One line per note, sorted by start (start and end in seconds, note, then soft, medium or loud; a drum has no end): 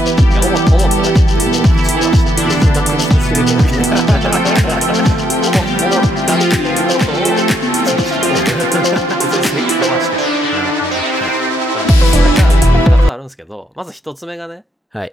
0.00 0.15 E3 medium
0.00 0.15 B3 medium
0.00 4.04 B3 medium
0.00 0.15 E4 medium
0.00 9.90 G4 medium
0.00 0.14 B4 medium
0.00 riser medium
0.06 0.13 B4 loud
0.06 shekere medium
0.18 1.86 E3 medium
0.18 1.55 G3 medium
0.18 1.86 B3 medium
0.18 0.23 E4 medium
0.18 1.86 E4 medium
0.18 1.55 G4 loud
0.18 4.04 A4 medium
0.18 kick loud
0.18 shekere medium
0.31 0.35 E5 medium
0.31 shekere soft
0.42 0.50 E4 loud
0.42 open hi-hat loud
0.55 0.62 G4 medium
0.55 shekere medium
0.67 kick loud
0.67 shekere medium
0.79 0.87 B4 loud
0.79 open hi-hat medium
0.79 shekere soft
0.91 0.96 E4 medium
0.91 open hi-hat loud
1.04 1.11 B4 loud
1.04 shekere medium
1.16 kick loud
1.16 shekere medium
1.28 1.35 E4 medium
1.28 shekere soft
1.40 1.48 E4 loud
1.40 open hi-hat loud
1.53 1.60 G4 medium
1.53 shekere medium
1.64 2.28 E3 medium
1.64 2.28 E4 loud
1.64 kick loud
1.64 shekere medium
1.77 1.88 B3 medium
1.77 shekere soft
1.89 2.10 E3 medium
1.89 2.10 B3 medium
1.89 1.93 E4 medium
1.89 2.10 E4 medium
1.89 open hi-hat loud
2.01 2.08 B4 loud
2.01 shekere medium
2.13 3.81 E3 medium
2.13 3.81 B3 medium
2.13 3.81 E4 medium
2.13 kick loud
2.13 shekere medium
2.26 2.30 E5 medium
2.26 shekere soft
2.37 3.01 D3 medium
2.37 3.01 D4 loud
2.37 2.45 E4 loud
2.37 open hi-hat loud
2.50 2.57 G4 medium
2.50 shekere medium
2.62 2.73 G4 medium
2.62 kick loud
2.62 shekere medium
2.74 2.82 B4 loud
2.74 open hi-hat medium
2.74 shekere soft
2.86 2.91 E4 medium
2.86 open hi-hat loud
2.99 3.06 B4 loud
2.99 shekere medium
3.11 3.99 B2 medium
3.11 3.99 B3 loud
3.11 3.15 G5 medium
3.11 kick loud
3.11 shekere medium
3.23 3.30 E4 medium
3.23 shekere soft
3.35 3.43 E4 loud
3.35 open hi-hat loud
3.47 3.55 G4 medium
3.47 shekere medium
3.59 3.71 G4 medium
3.59 kick loud
3.59 shekere medium
3.72 3.83 B3 medium
3.72 shekere soft
3.84 4.05 E3 loud
3.84 4.05 B3 medium
3.84 3.88 E4 medium
3.84 4.05 E4 loud
3.84 open hi-hat loud
3.96 4.04 B4 loud
3.96 shekere medium
4.08 5.76 F3 medium
4.08 9.90 A3 medium
4.08 5.45 A3 medium
4.08 5.76 C4 medium
4.08 4.13 E4 medium
4.08 5.76 F4 medium
4.08 5.45 A4 loud
4.08 9.90 G5 medium
4.08 kick loud
4.08 shekere medium
4.21 4.25 E5 medium
4.21 shekere soft
4.33 4.40 F4 loud
4.33 open hi-hat loud
4.45 4.52 G4 medium
4.45 shekere medium
4.57 kick loud
4.57 clap loud
4.57 shekere medium
4.69 4.77 B4 loud
4.69 open hi-hat medium
4.69 shekere soft
4.81 4.86 E4 medium
4.81 open hi-hat loud
4.94 5.01 C5 loud
4.94 shekere medium
5.06 5.10 G5 medium
5.06 kick loud
5.06 shekere medium
5.18 5.26 F4 medium
5.18 shekere soft
5.30 5.38 F4 loud
5.30 open hi-hat loud
5.43 5.50 G4 medium
5.43 shekere medium
5.54 6.18 G3 medium
5.54 6.18 G4 loud
5.54 5.66 G4 medium
5.54 kick loud
5.54 clap loud
5.54 shekere medium
5.67 5.78 B3 medium
5.67 shekere soft
5.79 6.01 F3 medium
5.79 6.01 C4 medium
5.79 5.84 E4 medium
5.79 6.01 F4 medium
5.79 open hi-hat loud
5.92 5.99 C5 loud
5.92 shekere medium
6.03 7.71 F3 medium
6.03 7.71 C4 medium
6.03 6.08 E4 medium
6.03 7.71 F4 medium
6.03 kick loud
6.03 shekere medium
6.16 6.20 E5 medium
6.16 shekere soft
6.28 6.92 F3 medium
6.28 6.35 F4 loud
6.28 6.92 F4 loud
6.28 open hi-hat loud
6.40 6.48 G4 medium
6.40 shekere medium
6.52 6.64 G4 medium
6.52 kick loud
6.52 clap loud
6.52 shekere medium
6.65 6.72 B4 loud
6.65 shekere soft
6.76 6.81 E4 medium
6.76 open hi-hat loud
6.89 6.96 C5 loud
6.89 shekere medium
7.01 7.89 A3 medium
7.01 7.89 A4 loud
7.01 7.06 G5 medium
7.01 kick loud
7.01 clap medium
7.01 shekere medium
7.14 7.21 F4 medium
7.14 shekere soft
7.25 7.33 F4 loud
7.25 open hi-hat loud
7.37 7.45 G4 medium
7.37 shekere medium
7.49 7.61 G4 medium
7.49 kick loud
7.49 clap loud
7.49 shekere medium
7.62 7.73 B3 medium
7.62 shekere soft
7.74 7.96 F3 medium
7.74 7.96 C4 medium
7.74 7.79 E4 medium
7.74 7.96 F4 medium
7.74 open hi-hat loud
7.87 7.94 C5 loud
7.87 shekere medium
7.98 9.66 F3 medium
7.98 9.35 F3 medium
7.98 9.66 C4 medium
7.98 8.03 E4 medium
7.98 9.66 F4 medium
7.98 9.35 F4 loud
7.98 kick loud
7.98 shekere medium
8.11 8.15 E5 medium
8.11 shekere soft
8.23 8.31 F4 loud
8.23 open hi-hat loud
8.35 8.43 G4 medium
8.35 shekere medium
8.47 8.59 G4 medium
8.47 kick loud
8.47 clap loud
8.47 shekere medium
8.60 8.67 B4 loud
8.60 open hi-hat medium
8.60 shekere soft
8.71 8.76 E4 medium
8.71 open hi-hat loud
8.84 8.91 C5 loud
8.84 shekere medium
8.96 9.01 G5 medium
8.96 kick loud
8.96 shekere medium
9.09 9.16 F4 medium
9.09 shekere soft
9.20 9.28 F4 loud
9.20 open hi-hat loud
9.33 9.40 G4 medium
9.33 shekere medium
9.45 10.09 E3 medium
9.45 10.09 E4 loud
9.45 9.56 G4 medium
9.45 kick loud
9.45 clap loud
9.45 shekere medium
9.57 9.68 B3 medium
9.57 shekere soft
9.69 9.91 F3 medium
9.69 9.91 C4 medium
9.69 9.74 E4 medium
9.69 9.91 F4 medium
9.69 open hi-hat loud
9.82 9.89 C5 loud
9.82 shekere medium
10.18 10.82 D3 medium
10.18 10.82 D4 loud
10.91 11.79 C3 medium
10.91 11.79 C4 loud
11.89 13.09 E3 medium
11.89 13.09 B3 medium
11.89 11.96 E4 medium
11.89 13.09 E4 medium
11.89 13.09 E4 loud
11.89 13.09 G4 medium
11.89 13.09 B4 medium
11.89 11.96 E5 medium
11.89 13.09 E5 medium
11.89 13.09 B5 medium
11.89 kick loud
11.89 crash loud
11.89 downlifter medium
12.01 12.06 B4 loud
12.01 12.06 B5 medium
12.13 12.30 E1 loud
12.13 12.21 D4 loud
12.13 12.21 D5 medium
12.13 open hi-hat loud
12.26 12.30 D4 loud
12.26 12.30 D5 medium
12.37 12.45 B4 medium
12.37 12.45 B5 medium
12.37 kick loud
12.37 clap loud
12.50 12.55 G4 medium
12.50 12.55 G5 medium
12.50 open hi-hat medium
12.62 12.79 E1 loud
12.62 12.70 E4 medium
12.62 12.70 E5 medium
12.62 open hi-hat loud
12.75 12.79 E4 loud
12.75 12.79 E5 medium
12.86 12.94 B4 medium
12.86 12.94 B5 medium
12.86 kick loud
12.99 13.03 B4 loud
12.99 13.03 B5 medium